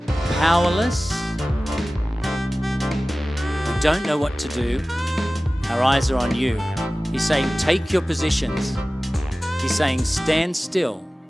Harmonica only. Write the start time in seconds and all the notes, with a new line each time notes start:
0.36 C5
1.11 G4
2.23 G4
2.63 G4
2.80 G4
3.37 G4
4.89 C5
5.63 G4
6.58 A4
6.77 A4
7.16 G4
7.34 G4
9.42 C5
10.16 G4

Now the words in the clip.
powerless. We don't know what to do. Our eyes are on you. He's saying, Take your positions. He's saying, Stand still.